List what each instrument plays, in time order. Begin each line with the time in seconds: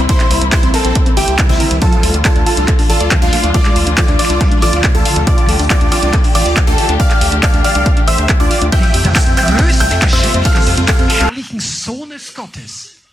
Already playing: string section C3 G3 A#3 E4
0.09 supersaw synth E4 C5, synth pluck A#4, grand piano C6, kick, closed hi-hat
0.20 synth pluck C4, clap, closed hi-hat
0.31 analog synth bass C2, synth pluck C5, open hi-hat
0.41 analog synth bass C2, synth pluck C4, closed hi-hat
0.52 supersaw synth E4 C5, synth pluck G4, grand piano C6, kick, clap, closed hi-hat
0.63 analog synth bass C2, synth pluck C4, closed hi-hat
0.74 supersaw synth C4 A4, synth pluck A#4, grand piano A5, open hi-hat
0.85 analog synth bass A#1, synth pluck C4, closed hi-hat
0.95 synth pluck C5, kick, closed hi-hat
1.06 synth pluck C4, closed hi-hat
1.17 analog synth bass G1, supersaw synth E4 G4, synth pluck G4, grand piano G5, open hi-hat
1.28 analog synth bass C2, synth pluck C5, closed hi-hat
1.39 synth pluck E4, kick, clap, closed hi-hat
1.49 analog synth bass C2, supersaw synth C4 E4, synth pluck C5, grand piano E5, closed hi-hat
1.60 synth pluck A#4, open hi-hat
1.71 analog synth bass C2, synth pluck E4, closed hi-hat
1.82 string section D3 F3 A3 F4, synth pluck D4, supersaw synth F4 A4, grand piano A5, kick, closed hi-hat
1.92 synth pluck A5, closed hi-hat
2.03 analog synth bass D2, synth pluck A4, open hi-hat
2.14 analog synth bass D2, synth pluck D4, closed hi-hat
2.25 supersaw synth F4 A4, synth pluck D5, grand piano A5, kick, clap, closed hi-hat
2.36 analog synth bass D2, synth pluck D4, closed hi-hat
2.46 supersaw synth F4 A4, synth pluck F5, grand piano A5, open hi-hat
2.57 analog synth bass C2, synth pluck D4, closed hi-hat
2.68 synth pluck A4, kick, clap, closed hi-hat
2.79 synth pluck D4, open hi-hat
2.90 analog synth bass A1, supersaw synth F4 A4, synth pluck D5, grand piano A5, open hi-hat
3.00 analog synth bass D2, synth pluck D5, closed hi-hat
3.11 synth pluck F5, kick, clap, closed hi-hat
3.22 analog synth bass D2, supersaw synth D4 F4, synth pluck D4, grand piano F5, closed hi-hat
3.33 synth pluck A4, open hi-hat
3.44 analog synth bass D2, synth pluck D4, closed hi-hat
3.54 supersaw synth F4 D5, synth pluck D5, grand piano D6, kick, closed hi-hat
3.65 synth pluck D4, clap, closed hi-hat
3.76 analog synth bass D2, synth pluck F5, open hi-hat
3.87 analog synth bass D2, synth pluck D4, closed hi-hat
3.98 supersaw synth F4 D5, synth pluck A4, grand piano D6, kick, clap, closed hi-hat
4.08 analog synth bass D2, synth pluck D4, closed hi-hat
4.19 supersaw synth F4 D5, synth pluck D5, grand piano D6, open hi-hat
4.30 analog synth bass C2, synth pluck D4, closed hi-hat
4.41 synth pluck F5, kick, closed hi-hat
4.52 synth pluck D4, closed hi-hat
4.62 analog synth bass A1, supersaw synth F4 D5, synth pluck A4, grand piano D6, open hi-hat
4.73 analog synth bass D2, synth pluck D4, closed hi-hat
4.84 synth pluck D5, kick, clap, closed hi-hat
4.95 analog synth bass D2, synth pluck D4, supersaw synth F4 A4, grand piano A5, closed hi-hat
5.05 synth pluck F5, open hi-hat
5.16 analog synth bass D2, synth pluck D4, closed hi-hat
5.27 synth pluck D4, supersaw synth F4 D5, string section G4, grand piano D6, kick, closed hi-hat
5.38 synth pluck A5, closed hi-hat
5.49 analog synth bass D2, synth pluck A4, open hi-hat
5.59 analog synth bass D2, synth pluck D4, closed hi-hat
5.70 supersaw synth F4 D5, synth pluck D5, grand piano D6, kick, clap, closed hi-hat
5.81 analog synth bass D2, synth pluck D4, closed hi-hat
5.92 supersaw synth F4 D5, synth pluck F5, grand piano D6, open hi-hat
6.03 analog synth bass C2, synth pluck D4, closed hi-hat
6.13 synth pluck A4, kick, clap, closed hi-hat
6.24 synth pluck D4, open hi-hat
6.35 analog synth bass A1, supersaw synth F4 D5, synth pluck D5, grand piano D6, open hi-hat
6.46 analog synth bass D2, synth pluck D5, closed hi-hat
6.57 synth pluck F5, kick, clap, closed hi-hat
6.67 analog synth bass D2, synth pluck D4, supersaw synth F4 A4, grand piano A5, closed hi-hat
6.78 synth pluck A4, open hi-hat
6.89 analog synth bass D2, synth pluck D4, closed hi-hat
7.00 supersaw synth D5 F5, synth pluck D5, grand piano F6, kick, closed hi-hat
7.11 synth pluck D4, clap, closed hi-hat
7.21 analog synth bass D2, synth pluck F5, open hi-hat
7.32 analog synth bass D2, synth pluck D4, closed hi-hat
7.43 synth pluck A4, supersaw synth D5 F5, grand piano F6, kick, clap, closed hi-hat
7.54 analog synth bass D2, synth pluck D4, closed hi-hat
7.64 supersaw synth D5 F5, synth pluck D5, grand piano F6, open hi-hat
7.75 analog synth bass C2, synth pluck D4, closed hi-hat
7.86 synth pluck F5, kick, closed hi-hat
7.97 synth pluck D4, closed hi-hat
8.08 analog synth bass A1, synth pluck A4, supersaw synth C5 E5, grand piano E6, open hi-hat
8.18 analog synth bass D2, synth pluck D4, closed hi-hat
8.29 synth pluck D5, kick, clap, closed hi-hat
8.40 analog synth bass D2, synth pluck D4, supersaw synth F4 D5, grand piano D6, closed hi-hat
8.51 synth pluck F5, open hi-hat
8.62 analog synth bass D2, synth pluck D4, closed hi-hat
8.72 string section C3 G3 F4, synth pluck C4, supersaw synth E5 G5, grand piano G6, kick, closed hi-hat, ride
8.83 synth pluck F5, closed hi-hat
8.94 analog synth bass F2, synth pluck G4, open hi-hat
9.05 analog synth bass F2, synth pluck C4, closed hi-hat
9.16 synth pluck A4, supersaw synth E5 G5, grand piano G6, kick, clap, closed hi-hat, ride
9.26 analog synth bass F2, synth pluck C4, closed hi-hat
9.37 synth pluck C5, supersaw synth E5 G5, grand piano G6, open hi-hat
9.48 analog synth bass C2, synth pluck C4, closed hi-hat
9.59 synth pluck G4, kick, clap, closed hi-hat, ride
9.70 synth pluck C4, open hi-hat
9.80 analog synth bass C2, synth pluck A4, supersaw synth E5 G5, grand piano G6, open hi-hat
9.91 analog synth bass F2, synth pluck A4, closed hi-hat
10.02 synth pluck C5, kick, clap, closed hi-hat, ride
10.13 analog synth bass F2, synth pluck C4, supersaw synth C5 E5, grand piano E6, closed hi-hat
10.23 synth pluck G4, open hi-hat
10.34 analog synth bass F2, synth pluck C4, closed hi-hat
10.45 synth pluck A4, supersaw synth A4 F5, grand piano F6, kick, closed hi-hat, ride
10.56 synth pluck C4, clap, closed hi-hat
10.67 analog synth bass F2, synth pluck C5, open hi-hat
10.77 analog synth bass F2, synth pluck C4, closed hi-hat
10.88 synth pluck G4, supersaw synth A4 F5, grand piano F6, kick, clap, closed hi-hat, ride
10.99 analog synth bass F2, synth pluck C4, closed hi-hat
11.10 supersaw synth A4 F5, synth pluck A4, grand piano F6, open hi-hat
11.21 analog synth bass C2, synth pluck C4, closed hi-hat